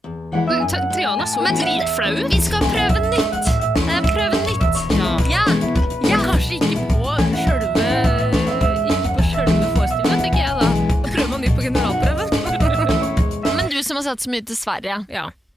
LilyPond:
<<
  \new Staff \with { instrumentName = "Clean electric guitar" } { \time 4/4 \key e \major \tempo 4 = 210 r4 fis''8 e''8 gis''8 fis''4 gis''8 | a''8 gis''4 fis''8 e''4 r4 | r4 gis''8 fis''8 e''4. fis''8 | e''8 e''8 cis''8 e''8 e''4. cis''8 |
e''8 cis''4. b'8 cis''8 cis''4 | b'2. r4 | r4 gis''8 fis''8 e''4. fis''8 | e''8 e''8 cis''8 e''8 e''4. fis''8 |
gis''8 e''4. fis''8 e''8 fis''4 | gis''2. r4 | r4 gis''8 fis''8 dis''4. fis''8 | e''8 e''4 cis''4. e''4 | }
  \new Staff \with { instrumentName = "Steel-string acoustic guitar" } { \time 4/4 \key e \major << { r4 <e gis b e'>8 <b e'>8 r2 | r4 <e a cis' e'>8 <cis' e'>8 r4 <e a cis' e'>4 | r4 <e gis b e'>8 <b e'>8 r2 | r4 <e a cis' e'>8 <cis' e'>8 r2 |
r4 <e gis b e'>8 <b e'>8 r4 <e gis b e'>8 <b e'>8 | r4 <e gis b e'>8 <b e'>8 r4 <e gis b e'>8 <b e'>8 | r4 <e a cis' e'>8 <cis' e'>8 r4 <e a cis' e'>8 <cis' e'>8 | r4 <e a cis' e'>8 <cis' e'>8 r2 |
r4 <e gis b e'>8 <b e'>8 r4 <e gis b e'>8 <b e'>8 | r4 <e gis b e'>4 r2 | r4 <fis b dis' fis'>8 <dis' fis'>8 r2 | r4 <e a cis' e'>8 <cis' e'>8 r2 | } \\ { e,2 fis,4 gis,4 | a,2 e,2 | e,2 fis,4 gis,4 | a,2 gis,4 fis,4 |
e,2 b,2 | e,2 b,2 | a,2 e,2 | a,2 gis,4 fis,4 |
e,2 b,2 | e,2 gis,4 a,4 | b,2 cis4 gis,4 | a,2 gis,4 fis,4 | } >> }
  \new Staff \with { instrumentName = "Upright bass" } { \clef bass \time 4/4 \key e \major r1 | r1 | e,,8 e,,8 b,,4 b,,4 cis,8 e,8 | a,,8 a,,8 e,4 e,4 fis,8 a,8 |
e,,8 e,,8 b,,4 b,,4 cis,8 e,8 | e,,8 e,,8 b,,4 b,,4 cis,8 b,,8 | a,,8 a,,8 e,4 e,4 fis,8 a,8 | a,,8 a,,8 e,4 e,4 fis,8 dis,8 |
e,,8 e,,8 b,,4 b,,4 cis,8 e,8 | e,,8 e,,8 b,,4 b,,4 cis,8 e,8 | b,,8 b,,8 fis,4 fis,4 gis,8 b,8 | a,,8 a,,8 e,4 e,4 fis,8 a,8 | }
  \new DrumStaff \with { instrumentName = "Drums" } \drummode { \time 4/4 r4 r4 r4 r4 | r4 r4 r4 r4 | <hh bd>8 hh8 <hh bd sn>8 hh8 <hh bd>8 hh8 <hh sn>8 hh8 | <hh bd>8 hh8 <hh bd sn>8 <hh sn>8 <hh bd>8 hh8 <hh sn>8 hh8 |
<hh bd>8 hh8 <hh bd sn>8 hh8 <hh bd>8 hh8 <hh sn>8 hh8 | <hh bd>8 hh8 <hh sn>8 hh8 <hh bd>8 hh8 <hh sn>8 hh8 | <hh bd>8 hh8 <hh bd sn>8 hh8 <hh bd>8 hh8 <hh sn>8 hh8 | <hh bd>8 hh8 <hh bd sn>8 <hh sn>8 <hh bd>8 hh8 <hh sn>8 hh8 |
<hh bd>8 hh8 <hh bd sn>8 <hh sn>8 <hh bd>8 hh8 <hh sn>8 hh8 | <hh bd>8 hh8 <hh sn>8 hh8 <hh bd>8 hh8 <hh sn>8 hh8 | <hh bd>8 hh8 <hh bd sn>8 hh8 <hh bd>8 hh8 <hh sn>8 hh8 | <hh bd>8 hh8 <hh bd sn>8 hh8 <hh bd>8 hh8 <hh sn>8 hh8 | }
>>